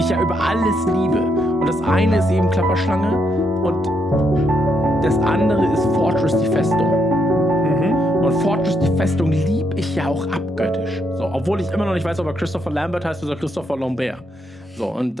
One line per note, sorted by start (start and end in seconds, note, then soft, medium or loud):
0.00 1.84 E2 soft
0.00 0.31 E5 soft
0.00 0.17 B5 soft
0.17 0.55 B5 soft
0.40 0.64 C#6 soft
0.62 1.02 B5 soft
0.87 1.27 F#4 soft
1.12 1.37 E4 soft
1.37 1.77 F#4 soft
1.61 1.87 B5 soft
1.87 4.09 F#2 soft
1.87 2.28 A5 soft
2.13 2.53 E5 soft
2.38 2.79 A5 soft
2.62 2.88 B5 soft
2.88 3.28 A5 soft
3.12 3.53 F#4 soft
3.38 3.63 E4 soft
3.63 4.03 F#4 soft
3.87 4.12 A5 soft
4.12 6.28 D2 soft
4.12 4.41 C#5 soft
4.31 4.60 F#4 soft
4.37 4.75 A2 soft
4.49 4.78 A5 soft
4.67 4.96 C#5 soft
4.84 5.24 C#4 soft
4.84 5.14 A5 soft
5.03 5.33 F#4 soft
5.09 5.49 A2 soft
5.22 5.52 A5 soft
5.40 5.70 C#5 soft
5.58 5.97 C#4 soft
5.58 5.88 A5 soft
5.77 6.07 F#4 soft
5.84 6.23 A2 soft
5.95 6.24 A5 soft
6.14 6.31 C#5 soft
6.32 8.77 A2 soft
6.32 6.63 C#5 soft
6.52 6.82 F#4 soft
6.60 6.99 E3 soft
6.71 7.01 A5 medium
6.92 7.22 C#5 soft
7.11 7.53 C#4 soft
7.11 7.42 A5 soft
7.30 7.62 F#4 soft
7.36 7.80 E3 soft
7.49 7.83 A5 soft
7.71 8.05 C#5 soft
7.91 8.39 C#4 soft
7.91 8.27 A5 soft
8.14 8.50 F#4 soft
8.20 8.69 E3 soft
8.35 8.72 A5 soft
8.58 8.81 C#5 soft
8.81 12.34 F#2 soft
8.81 12.34 C#3 soft
10.56 14.10 A4 soft
10.56 14.12 C#5 soft
10.56 14.13 E5 soft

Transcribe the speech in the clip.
ich ja über alles liebe. Und das eine ist eben Klapperschlange und das andere ist Fortress die Festung. Mhm. Und Fortress die Festung lieb ich ja auch abgöttisch. So, obwohl ich immer noch nicht weiß, ob er Christopher Lambert heißt oder Christopher Lambert. So, und